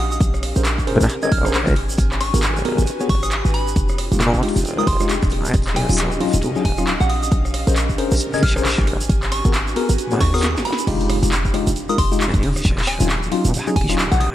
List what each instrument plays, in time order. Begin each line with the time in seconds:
Already playing: 808-style bass A#1, analog synth pad C#4 D#5 F5
0.10 analog synth pad A#4, synth bell D#6, shaker
0.20 808-style bass A#1, kick, closed hi-hat, shaker
0.27 analog synth pad G#5
0.34 cross-stick, shaker
0.43 cross-stick, open hi-hat
0.56 808-style bass A#1, tine electric piano C#4 G#4 A#4 C5, closed hi-hat, shaker
0.65 clap, closed hi-hat, shaker
0.74 analog synth pad C5, kick
0.79 shaker
0.87 tine electric piano C#4 G#4 A#4 C5, open hi-hat
1.00 808-style bass A#1, closed hi-hat, shaker
1.09 closed hi-hat, shaker
1.22 tine electric piano C#4 G#4 A#4 D#5, synth bell G#6, shaker
1.32 808-style bass A#1, synth bell F6, kick, open hi-hat
1.45 tine electric piano C#4 G#4 A#4 C5, cross-stick, shaker
1.54 clap, closed hi-hat, shaker
1.67 808-style bass G#1, kick, shaker
1.76 analog synth pad F#4, open hi-hat
1.86 analog synth pad B4, shaker
1.98 808-style bass G#1, kick, closed hi-hat, shaker
2.12 cross-stick, clap, shaker
2.21 synth bell C#6, cross-stick, open hi-hat
2.34 808-style bass G#1, tine electric piano B3 F#4 G#4 A#4, closed hi-hat, shaker
2.42 clap, closed hi-hat, shaker
2.57 shaker
2.65 tine electric piano B3 F#4 G#4 A#4, open hi-hat
2.78 808-style bass G#1, closed hi-hat, shaker
2.87 closed hi-hat, shaker
3.00 tine electric piano B3 F#4 G#4 C#5, shaker
3.09 808-style bass G#1, synth bell C#6, kick, open hi-hat
3.23 synth bell D#6, cross-stick, shaker
3.31 clap, closed hi-hat, shaker
3.45 808-style bass G#1, shaker
3.54 synth bell B5, open hi-hat
3.68 shaker
3.76 808-style bass F1, analog synth pad F4, kick, closed hi-hat, shaker
3.88 analog synth pad G#4, cross-stick, shaker
3.98 analog synth pad G5, cross-stick, open hi-hat
4.12 808-style bass F1, tine electric piano G#3 D#4 F4 G4, closed hi-hat, shaker
4.20 clap, closed hi-hat, shaker
4.29 analog synth pad D#5
4.34 kick, shaker
4.43 tine electric piano G#3 D#4 F4 G4, open hi-hat
4.56 808-style bass F1, closed hi-hat, shaker
4.65 closed hi-hat, shaker
4.78 tine electric piano G#3 D#4 F4 A#4, synth bell D#6, shaker
4.87 808-style bass F1, synth bell C6, kick, open hi-hat
5.00 tine electric piano G#3 D#4 F4 G4, cross-stick, shaker
5.09 clap, closed hi-hat, shaker
5.22 808-style bass D#1, kick, shaker
5.32 analog synth pad C#4, open hi-hat
5.45 shaker
5.54 808-style bass D#1, kick, closed hi-hat, shaker
5.67 cross-stick, clap, shaker
5.76 synth bell G#5, cross-stick, open hi-hat
5.80 analog synth pad F#4
5.89 808-style bass D#1, tine electric piano F#3 C#4 D#4 F4, closed hi-hat, shaker
5.98 clap, closed hi-hat, shaker
6.12 analog synth pad F5, shaker
6.20 tine electric piano F#3 C#4 D#4 F4, open hi-hat
6.33 808-style bass D#1, closed hi-hat, shaker
6.43 closed hi-hat, shaker
6.56 tine electric piano F#3 C#4 D#4 G#4, shaker
6.65 808-style bass D#1, synth bell G#5, kick, open hi-hat
6.77 tine electric piano F#3 C#4 D#4 F4, cross-stick, shaker
6.87 clap, closed hi-hat, shaker
7.00 808-style bass A#1, synth bell F#5, shaker
7.09 synth bell D#6, open hi-hat
7.23 synth bell D#6, shaker
7.31 808-style bass A#1, analog synth pad A#4, kick, closed hi-hat, shaker
7.45 cross-stick, shaker
7.54 cross-stick, open hi-hat
7.67 808-style bass A#1, tine electric piano C#4 G#4 A#4 C5, closed hi-hat, shaker
7.76 clap, closed hi-hat, shaker
7.89 analog synth pad C5 G#5, kick, shaker
7.98 tine electric piano C#4 G#4 A#4 C5, open hi-hat
8.11 808-style bass A#1, closed hi-hat, shaker
8.21 closed hi-hat, shaker
8.33 tine electric piano C#4 G#4 A#4 D#5, synth bell G#6, shaker
8.43 808-style bass A#1, synth bell F6, kick, open hi-hat
8.56 tine electric piano C#4 G#4 A#4 C5, cross-stick, shaker
8.65 clap, closed hi-hat, shaker
8.78 808-style bass G#1, kick, shaker
8.87 analog synth pad F#4, open hi-hat
9.01 shaker
9.09 808-style bass G#1, kick, closed hi-hat, shaker
9.22 cross-stick, clap, shaker
9.31 analog synth pad B4, synth bell C#6, cross-stick, open hi-hat
9.45 808-style bass G#1, tine electric piano B3 F#4 G#4 A#4, kick, closed hi-hat, shaker
9.54 clap, closed hi-hat, shaker
9.67 shaker
9.76 tine electric piano B3 F#4 G#4 A#4, open hi-hat
9.89 808-style bass G#1, closed hi-hat, shaker
9.98 closed hi-hat, shaker
10.11 tine electric piano B3 F#4 G#4 C#5, shaker
10.20 808-style bass D#2, synth bell C#6, kick, open hi-hat
10.34 tine electric piano B3 F#4 G#4 A#4, synth bell D#6, cross-stick, shaker
10.42 snare, clap, closed hi-hat, shaker
10.56 808-style bass G#1, snare, shaker
10.65 synth bell B5, open hi-hat
10.72 snare
10.78 closed hi-hat, shaker
10.87 808-style bass F1, tine electric piano G#3 D#4 F4 G4, kick, closed hi-hat, crash, impact, shaker
11.00 closed hi-hat, shaker
11.10 cross-stick, open hi-hat
11.23 808-style bass F1, tine electric piano G#3 D#4 F4 G4, closed hi-hat, shaker
11.32 clap, shaker
11.45 kick, shaker
11.54 tine electric piano G#3 D#4 F4 G4, cross-stick, open hi-hat
11.67 808-style bass F1, closed hi-hat, shaker
11.76 closed hi-hat, shaker
11.89 tine electric piano G#3 D#4 F4 A#4, synth bell D#6, shaker
11.98 808-style bass F1, synth bell C6, kick, open hi-hat
12.12 tine electric piano G#3 D#4 F4 G4, shaker
12.21 clap, shaker
12.34 808-style bass D#1, kick, closed hi-hat, shaker
12.43 open hi-hat
12.56 cross-stick, shaker
12.65 808-style bass D#1, kick, closed hi-hat, shaker
12.78 clap, closed hi-hat, shaker
12.87 synth bell G#5, cross-stick, open hi-hat
13.00 808-style bass D#1, tine electric piano F#3 C#4 D#4 F4, closed hi-hat, shaker
13.09 clap, shaker
13.23 shaker
13.32 tine electric piano F#3 C#4 D#4 F4, open hi-hat
13.45 808-style bass D#1, closed hi-hat, shaker
13.54 closed hi-hat, shaker
13.67 tine electric piano F#3 C#4 D#4 G#4, shaker
13.76 808-style bass D#1, synth bell G#5, kick, open hi-hat
13.89 tine electric piano F#3 C#4 D#4 F4, cross-stick, shaker
13.98 clap, shaker
14.11 808-style bass A#1, synth bell F#5, closed hi-hat, shaker
14.20 synth bell D#6, open hi-hat